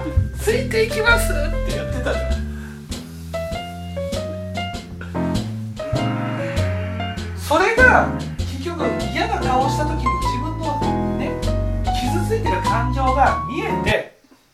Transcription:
Already playing: upright bass C2, grand piano C5
0.47 upright bass E1, snare, hi-hat pedal
0.89 grand piano D5, snare
1.08 upright bass F1, brush sweep, snare
1.12 grand piano E5
1.53 grand piano C5
1.69 upright bass C2, grand piano D5, snare, hi-hat pedal
2.11 grand piano E5, snare
2.29 upright bass D2, brush sweep, snare
2.89 upright bass E2, snare, hi-hat pedal
3.33 grand piano E5, snare
3.51 upright bass F2, grand piano F5, brush sweep, snare
3.97 grand piano C#5
4.12 upright bass F#2, snare, hi-hat pedal
4.16 grand piano D#5
4.54 grand piano F5, snare
4.73 upright bass F2, brush sweep, snare
5.14 grand piano C3 F3 A3 D#4
5.34 upright bass A2, snare, hi-hat pedal
5.76 grand piano D#5, muted upright bass stroke, snare
5.94 upright bass A#2, grand piano C#3 G#3 C4 D#4 E5, brush sweep, snare
5.99 grand piano F5
6.39 grand piano C#5
6.56 upright bass F#2, grand piano D#5, snare, hi-hat pedal
7.00 grand piano F5
7.17 upright bass F2, brush sweep, snare
7.60 muted upright bass stroke
7.77 upright bass D#2, grand piano C#3 G#3 C4 D#4, snare, hi-hat pedal
8.19 snare
8.38 upright bass F2, brush sweep, snare
8.79 grand piano D#3 A3 B3 F4
8.84 grand piano E5
8.99 upright bass C2, snare, hi-hat pedal
9.03 grand piano F5
9.40 grand piano D#3 A3 B3 F4, snare
9.45 grand piano G5
9.60 upright bass B1, brush sweep, snare
9.64 grand piano A5
10.06 grand piano C6
10.20 upright bass A1, snare, hi-hat pedal
10.25 grand piano B5
10.63 grand piano A5, snare
10.81 upright bass E1, grand piano E3 G#3 D#4 F#4, brush sweep, snare
10.86 grand piano G#5
11.27 grand piano B4
11.42 upright bass F#1, snare, hi-hat pedal
11.47 grand piano D#5
11.84 grand piano F#5, kick, snare
12.03 upright bass G#1, brush sweep, snare
12.07 grand piano G#5
12.45 grand piano A#5, kick
12.64 upright bass B1, grand piano B5, snare, hi-hat pedal
13.06 grand piano C6, snare
13.26 upright bass D#2, grand piano C#6, brush sweep, snare
13.69 grand piano F3 G#3 C#4 F#4 A#5
13.87 upright bass A#2, snare, hi-hat pedal

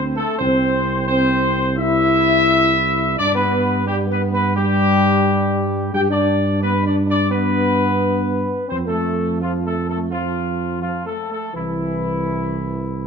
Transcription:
Already playing: tuba D2, trombone section C4, french horn section C4
0.15 trombone section A3, french horn section A3, trumpet section A4
0.39 tuba C2, trombone section C4, french horn section C4, trumpet section C5
1.08 trombone section C4, french horn section C4, trumpet section C5
1.78 french horn section E4, trombone section E4, trumpet section E5
3.16 tuba G2, french horn section D4, trombone section D4, trumpet section D5
3.34 french horn section B3, trombone section B3, trumpet section B4
3.86 french horn section G3, trombone section G3, trumpet section G4
4.07 french horn section B3, trombone section B3
4.12 trumpet section B4
4.32 trombone section B3, french horn section B3, trumpet section B4
4.56 trombone section G3, french horn section G3, trumpet section G4
5.93 tuba G2, french horn section G4, trombone section G4, trumpet section G5
6.10 french horn section D4, trombone section D4, trumpet section D5
6.62 french horn section B3, trombone section B3, trumpet section B4
6.83 french horn section D4, trumpet section D5
6.87 trombone section D4
7.06 french horn section D4, trombone section D4
7.11 trumpet section D5
7.30 trombone section B3, french horn section B3, trumpet section B4
8.68 tuba F2, trombone section C4, french horn section C4, trumpet section C5
8.87 french horn section A3, trombone section A3, trumpet section A4
9.41 trombone section F3, french horn section F3, trumpet section F4
9.65 trombone section A3, french horn section A3, trumpet section A4
9.88 trombone section A3, french horn section A3, trumpet section A4
10.10 trombone section F3, french horn section F3, trumpet section F4
10.80 trombone section F3, french horn section F3, trumpet section F4
11.05 french horn section A3, trombone section A3, trumpet section A4
11.30 french horn section A3, trombone section A3, trumpet section A4
11.53 tuba C2, trombone section E3, french horn section E3, trumpet section E4

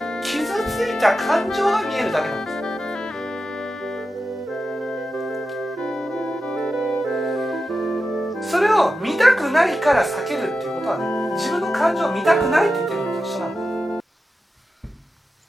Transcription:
Already playing: bassoon F2, french horn A#3, clarinet D4, oboe F4, flute F5
0.23 french horn A#3, clarinet D4, flute F5
0.39 oboe A#4
0.55 bassoon F2, french horn A3, clarinet C4, oboe A4, flute F5
0.86 french horn A3, clarinet C4, oboe A4, flute F5
1.18 bassoon F2, french horn A3, clarinet C4, oboe G4, flute F5
1.34 oboe A4
1.50 french horn A3, clarinet C4, oboe G4, flute F5
1.66 oboe F4
1.81 bassoon A2, french horn A3, clarinet C4, oboe A4, flute E5
2.13 french horn A3, clarinet C4, oboe G4, flute E5
2.46 bassoon F2, french horn A3, clarinet D4, oboe F4, flute D5
2.62 oboe G4
2.78 french horn A3, clarinet D4, oboe F4, flute D5
2.95 oboe E4
3.11 bassoon G2, french horn B3, oboe D4, clarinet D4, flute D5
3.47 french horn B3, clarinet D4, flute D5
3.80 bassoon G2, french horn B3, clarinet G4, flute D5
3.97 clarinet A4
4.13 french horn B3, clarinet B4, flute D5
4.47 bassoon C3, french horn C4, clarinet A4, oboe C5, flute E5
4.80 oboe C5, flute E5
4.97 clarinet B4
5.13 bassoon C3, clarinet G4, oboe C5, flute E5
5.30 clarinet A4
5.44 clarinet G4, oboe C5, flute E5
5.77 bassoon C3, french horn D4, clarinet F4, oboe B4, flute G5
6.05 clarinet G4, oboe B4
6.09 french horn E4, flute G5
6.14 clarinet F4
6.23 clarinet E4
6.31 clarinet F4
6.41 bassoon C3, french horn D4, clarinet G4, oboe B4, flute G5
6.57 clarinet A4
6.73 clarinet B4, oboe B4, flute G5
7.03 bassoon C3, french horn C4, clarinet A4, oboe C5, flute E5
7.36 clarinet G4, oboe C5, flute E5
7.53 clarinet E4
7.69 bassoon F2, french horn A3, clarinet F4, flute D5, oboe D5
8.01 clarinet A4, flute D5, oboe D5
8.34 bassoon G2, french horn G3, clarinet E4, oboe C5, flute G5
8.68 oboe C5, flute G5
8.99 bassoon G2, french horn A3, clarinet G4, oboe B4, flute G5
9.33 french horn G3, clarinet B4, oboe B4, flute G5
9.65 bassoon C3, clarinet A4, oboe E5, flute G5
9.99 oboe E5, flute G5
10.31 bassoon C3, french horn C4, oboe E5, flute G5
10.64 clarinet G4, oboe E5, flute G5
10.80 clarinet E4
10.96 bassoon C3, french horn A3, clarinet F4, oboe G5, flute B5
11.29 french horn G3, oboe G5, flute B5
11.61 bassoon C3, french horn A3, oboe G5, flute B5
11.93 french horn G3, oboe G5, flute B5
12.24 bassoon D3, french horn F3, clarinet A4, oboe F5, flute A#5
12.56 clarinet A#4, oboe F5, flute A#5
12.89 bassoon C3, french horn G3, clarinet G4, oboe E5, flute A#5
13.06 clarinet F4
13.21 clarinet G4, oboe E5, flute A#5
13.38 clarinet E4
13.54 bassoon F2, french horn A3, clarinet F4, oboe F5, flute A5
13.88 oboe F5, flute A5

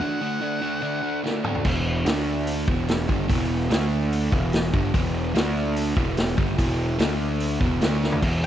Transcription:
Already playing: lead electric guitar F#5
0.01 overdriven electric guitar D3 A3 D4
0.21 overdriven electric guitar D3 A3 D4
0.42 overdriven electric guitar D3 A3 D4
0.62 overdriven electric guitar D3 A3 D4
0.82 overdriven electric guitar D3 A3 D4
1.03 overdriven electric guitar D3 A3 D4
1.24 overdriven electric guitar D3 A3 D4, snare
1.44 overdriven electric guitar D3 A3 D4, mid tom
1.55 floor tom
1.65 picked electric bass E1, overdriven electric guitar E2 B2 E3, kick, crash
2.06 picked electric bass D2, overdriven electric guitar D3 A3 D4, snare, open hi-hat
2.47 open hi-hat
2.67 picked electric bass E1, overdriven electric guitar E2 B2 E3, kick
2.88 snare, open hi-hat
3.08 picked electric bass G1, overdriven electric guitar G2 D3 G3, kick
3.29 picked electric bass E1, overdriven electric guitar E2 B2 E3, kick, open hi-hat
3.70 picked electric bass D2, overdriven electric guitar D3 A3 D4, snare, open hi-hat
4.12 open hi-hat
4.32 picked electric bass E1, overdriven electric guitar E2 B2 E3, kick
4.53 snare, open hi-hat
4.73 picked electric bass G1, overdriven electric guitar G2 D3 G3, kick
4.94 picked electric bass E1, overdriven electric guitar E2 B2 E3, kick, open hi-hat
5.35 picked electric bass D2, overdriven electric guitar D3 A3 D4, snare, open hi-hat
5.76 open hi-hat
5.96 picked electric bass E1, overdriven electric guitar E2 B2 E3, kick
6.17 snare, open hi-hat
6.37 picked electric bass G1, overdriven electric guitar G2 D3 G3, kick
6.58 picked electric bass E1, overdriven electric guitar E2 B2 E3, kick, open hi-hat
6.99 picked electric bass D2, overdriven electric guitar D3 A3 D4, snare, open hi-hat
7.40 open hi-hat
7.60 picked electric bass E1, overdriven electric guitar E2 B2 E3, kick
7.81 picked electric bass D2, overdriven electric guitar D3 A3 D4, snare, open hi-hat
8.03 snare
8.12 floor tom
8.22 overdriven electric guitar E2 B2, picked electric bass E2, kick, crash
8.43 open hi-hat

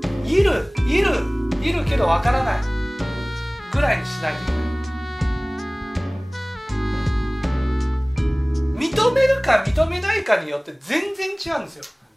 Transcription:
Already playing: vibraphone C4 C#4 F4
0.02 upright bass G#1, vibraphone C5, snare, closed hi-hat
0.24 vibraphone A#4
0.39 kick, shaker
0.62 vibraphone G#4, muted upright bass stroke
0.75 upright bass A1, vibraphone B3 C#4 E4 G4, kick, closed hi-hat
1.01 snare
1.12 vibraphone B3 C#4 E4 F#4, closed hi-hat, shaker
1.51 upright bass G1, snare, closed hi-hat
1.86 vibraphone B3 C#4 E4 A4, muted trumpet F#4, kick, shaker
2.23 upright bass G#1, vibraphone G#3 B3 D#4 F#4, muted trumpet G#4, kick, closed hi-hat
2.62 muted trumpet B4, shaker
2.85 muted upright bass stroke
2.99 upright bass A#1, muted trumpet A#4, snare, closed hi-hat
3.36 shaker
3.59 muted trumpet G#4, muted upright bass stroke
3.73 upright bass B1, muted trumpet F#4, kick, closed hi-hat
4.10 closed hi-hat, shaker
4.34 snare
4.45 upright bass D2, vibraphone A#3 B3 D#4 F#4, snare, closed hi-hat
4.84 muted trumpet F#4, closed hi-hat, shaker
5.19 upright bass D#2, vibraphone A3 C#4 F#4 F5, kick, closed hi-hat
5.58 muted trumpet G#4, shaker
5.80 muted upright bass stroke
5.95 upright bass F#2, snare, closed hi-hat
6.32 muted trumpet B4, shaker
6.54 muted trumpet A4, muted upright bass stroke
6.68 upright bass G#1, vibraphone A3 C4 D#4 F#4, muted trumpet G#4, closed hi-hat
6.93 snare
7.06 kick, closed hi-hat, shaker
7.42 upright bass C2, vibraphone A3 C4 D#4 F#4, muted trumpet A4, snare, closed hi-hat
7.81 closed hi-hat, shaker
8.16 upright bass C#2, vibraphone B3 D#4 E4 G#4, kick, closed hi-hat
8.55 shaker
8.77 muted upright bass stroke
8.92 upright bass B1, snare, closed hi-hat
9.28 shaker
9.51 muted upright bass stroke
9.65 upright bass E2, kick, closed hi-hat
10.02 closed hi-hat, shaker

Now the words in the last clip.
いる。いる。いるけどわからないぐらいにしないといけない認めるか認めないかによって全然違うんですよ。